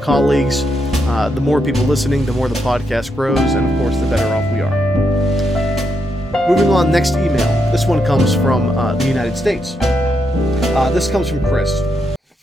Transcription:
Already playing: grand piano D3 G3 C4 F4 C5 D5
0.09 upright bass C#2, grand piano C#3 G#3 C#4 B4, brush sweep
0.13 grand piano F4
0.92 upright bass D2, snare, hi-hat pedal
1.45 grand piano B3 D#4 G4
1.73 upright bass G#1, brush sweep, snare
2.55 snare, hi-hat pedal
3.08 muted upright bass stroke
3.29 grand piano D3 G3
3.34 upright bass C2, grand piano C4 E5 G5, brush sweep, snare
3.40 grand piano E4
4.15 upright bass G2, grand piano E5, snare, hi-hat pedal
4.72 grand piano D5
4.94 upright bass G1, grand piano G3 B3 D4, brush sweep
5.55 grand piano E5
5.77 snare, hi-hat pedal
6.31 grand piano C5 F5, muted upright bass stroke
6.55 upright bass D2, grand piano D3 G3 C4 F4, brush sweep, snare
7.14 grand piano D5
7.37 upright bass A1, grand piano E5, snare, hi-hat pedal
7.95 grand piano C5
8.15 upright bass G1, grand piano F3 A3 B3, brush sweep, snare
8.20 grand piano D4 F4 B4
9.00 snare, hi-hat pedal
9.55 muted upright bass stroke
9.80 upright bass C2, grand piano B4 E5 G5, brush sweep, snare
10.33 grand piano E3 A3 D4
10.38 grand piano G4
10.62 grand piano G4 B4 E5, snare, hi-hat pedal
11.42 upright bass G1, grand piano G4 B4 D5, brush sweep

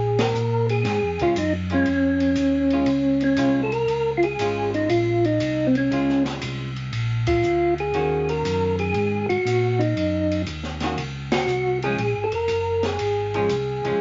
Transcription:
Already playing: tonewheel organ A#1 G#4
0.19 tonewheel organ A#4, snare, ride
0.34 tonewheel organ A#2, hi-hat pedal
0.69 tonewheel organ G#4, ride
0.84 tonewheel organ G#2, snare, ride
1.02 tonewheel organ F2
1.19 tonewheel organ C#2 F4, hollow-body jazz guitar G#3 C#4 F4, kick, ride
1.36 tonewheel organ F#2 D#4, hi-hat pedal, ride
1.70 hollow-body jazz guitar G#3 C#4 F4, ride
1.74 tonewheel organ C#4
1.85 tonewheel organ F2, ride
2.20 ride
2.35 tonewheel organ D#2, hi-hat pedal, ride
2.70 hollow-body jazz guitar G#3 C#4 F4, ride
2.86 tonewheel organ C#2, ride
3.21 tonewheel organ C#4, ride
3.37 tonewheel organ C2, hollow-body jazz guitar G#3 C#4 F4, hi-hat pedal, ride
3.63 tonewheel organ A4
3.72 tonewheel organ A#4, ride
3.88 tonewheel organ C#2, ride
4.17 tonewheel organ F4
4.23 tonewheel organ G#4, ride
4.39 tonewheel organ G#1, hollow-body jazz guitar G#3 C#4 F4, hi-hat pedal, ride
4.74 tonewheel organ D#4, ride
4.89 tonewheel organ A#1 F4, ride
5.24 tonewheel organ D#4, ride
5.40 tonewheel organ C2, hi-hat pedal, ride
5.67 tonewheel organ C4
5.75 tonewheel organ C#4, ride
5.91 tonewheel organ C#2, hollow-body jazz guitar G#3 C#4 F4, ride
6.09 snare
6.25 snare, ride
6.42 tonewheel organ C2, hi-hat pedal, ride
6.76 ride
6.93 tonewheel organ A#1, ride
7.27 tonewheel organ F4, kick, ride
7.43 tonewheel organ D2, hi-hat pedal
7.78 tonewheel organ G#4, ride
7.94 tonewheel organ D#2, hollow-body jazz guitar D#3 A#3 C#4 F#4, ride
8.29 tonewheel organ A#4, ride
8.45 tonewheel organ F#2, hi-hat pedal, ride
8.79 tonewheel organ G#4, ride
8.94 tonewheel organ G#2, ride
9.29 tonewheel organ G#2 F#4, ride
9.45 tonewheel organ A#2, hi-hat pedal, ride
9.79 tonewheel organ D#4, ride
9.96 tonewheel organ F#2, ride
10.32 ride
10.47 tonewheel organ D#2, hi-hat pedal, ride
10.64 snare
10.80 hollow-body jazz guitar D#3 A#3 C#4 F#4, snare, ride
10.97 tonewheel organ C#2, ride
11.32 tonewheel organ F#4, snare, ride
11.47 tonewheel organ C2, hi-hat pedal
11.82 hollow-body jazz guitar F3 G#3 C#4, tonewheel organ G#4, ride
11.98 tonewheel organ A#1, ride
12.16 tonewheel organ G#1
12.24 tonewheel organ A4
12.32 tonewheel organ F1 A#4, ride
12.48 tonewheel organ F#1, hi-hat pedal, ride
12.83 tonewheel organ G#4, snare, ride
12.99 tonewheel organ G#1, ride
13.34 hollow-body jazz guitar F3 G#3 C#4, ride
13.49 tonewheel organ C2, hi-hat pedal, ride
13.83 tonewheel organ C2, hollow-body jazz guitar F3 G#3 C#4, ride

